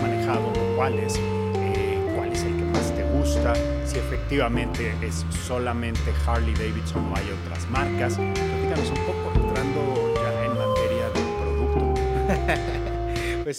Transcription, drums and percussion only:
0.34 ride
0.55 kick, ride
1.15 kick, hi-hat pedal, ride
1.54 ride
1.74 kick, ride
2.34 kick, hi-hat pedal, ride
2.74 snare, ride
3.34 snare
3.54 kick, hi-hat pedal, ride
3.94 ride
4.14 kick
4.74 kick, hi-hat pedal, ride
5.35 kick, ride
5.95 kick, hi-hat pedal, ride
6.35 ride
6.55 kick, ride
7.15 kick, hi-hat pedal, ride
7.55 ride
7.75 kick, ride
8.35 kick, hi-hat pedal, ride
8.76 snare, ride
8.95 kick, ride
9.35 kick
9.55 kick, hi-hat pedal, ride
9.95 ride
10.15 kick, ride
10.76 kick, hi-hat pedal, ride
11.15 snare, ride
11.96 kick, hi-hat pedal, ride
12.35 ride
12.55 kick, ride
13.16 kick, hi-hat pedal, ride

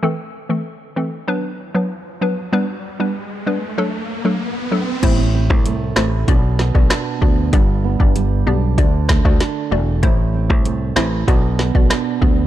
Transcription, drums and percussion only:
5.03 kick, closed hi-hat, crash
5.50 kick
5.66 closed hi-hat
5.96 cross-stick, snare
6.28 kick, closed hi-hat
6.59 snare
6.75 kick
6.90 cross-stick, snare, closed hi-hat
7.22 kick
7.53 kick, closed hi-hat
8.00 kick
8.16 closed hi-hat
8.78 kick, closed hi-hat
9.09 kick, cross-stick, snare
9.25 kick
9.40 snare, closed hi-hat
10.03 kick, closed hi-hat
10.50 kick
10.65 closed hi-hat
10.96 cross-stick, snare
11.28 kick, closed hi-hat
11.59 snare
11.75 kick
11.90 cross-stick, snare, closed hi-hat
12.22 kick

